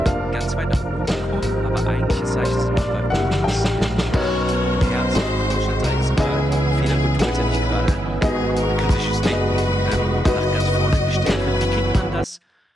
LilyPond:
<<
  \new Staff \with { instrumentName = "String section" } { \time 6/8 \key bes \major \tempo 4. = 59 << { r2. | r2. | \key b \major cis''4 c''4. ais'8 | gis'8 gis'8 gis'8 b'4 r8 |
gis'8 ais'8 b'8 b'4. | dis''4. b'4 r8 | } \\ { r2. | r2. | <fis' ais'>4 <dis' fis'>4. r8 | <b e'>4. <dis' e'>4. |
<b dis'>4. <dis' fis'>4. | <fis' b'>4. e'4. | } >> }
  \new Staff \with { instrumentName = "Upright piano" } { \time 6/8 \key bes \major f''4. r4. | bes'8 c''8 d''8 ges''8 g''4 | \key b \major <b dis' fis' ais' cis''>4 r8 <bis dis' fis' gis' d'' dis''>4 r8 | <cis' dis' e' gis' b' dis''>4 r8 <e cis' dis' gis' b' fis''>4 r8 |
<b dis' fis' gis' dis''>4 r8 <b dis' fis' gis' d'' dis''>4 r8 | <dis' fis' b'>4 r8 <b cis' e' fis' cis''>4 r8 | }
  \new Staff \with { instrumentName = "Upright piano" } { \clef bass \time 6/8 \key bes \major <f bes d'>4. <g bes ees'>8 r4 | <g c' d'>4. <g bes fes'>4. | \key b \major b,4. gis,4. | cis4. r4. |
gis,4. r4. | r2. | }
  \new Staff \with { instrumentName = "Tonewheel organ" } { \time 6/8 \key bes \major << { bes'4. bes'4.~ | bes'2. | \key b \major ais'4. fis'4. | e2. |
fis'2.~ | fis'2. | } \\ { <bes d'>4. <c' ees'>4. | <d' f'>4. <fes' ges'>4. | <b, cis'>4. <gis bis>4. | <b cis'>2. |
gis2. | fis4. cis'4. | } >> }
  \new Staff \with { instrumentName = "Tonewheel organ" } { \clef bass \time 6/8 \key bes \major f2. | g2. | \key b \major r2. | r2. |
r2. | r4. e4. | }
  \new Staff \with { instrumentName = "Fingered electric bass" } { \clef bass \time 6/8 \key bes \major f,,4. f,,8 aes,,8 a,,8 | bes,,4. ges,,8 a,,8 bes,,8 | \key b \major b,,4. gis,,4 bis,,8 | cis,4. ais,,4 g,,8 |
gis,,4. fis,,4 eis,,8 | fis,,4. fis,,4 g,,8 | }
  \new DrumStaff \with { instrumentName = "Drums" } \drummode { \time 6/8 <hh bd>8 hh8 <hh bd>8 <hh sn>8 hh8 hh8 | <hh bd>8 hh8 <hh bd sn>8 sn16 sn16 sn16 sn16 sn16 sn16 | <cymc bd>8 hh8 <hh bd>8 <hh sn>8 hh8 hh8 | <hh bd>8 hh8 <hh sn>8 <hh sn>8 hh8 <hh bd>8 |
<hh bd>8 hh8 <hh bd>8 <hh sn>8 hh8 hh8 | <hh bd>8 hh8 <hh bd>8 <hh sn>8 hh8 <hh bd>8 | }
>>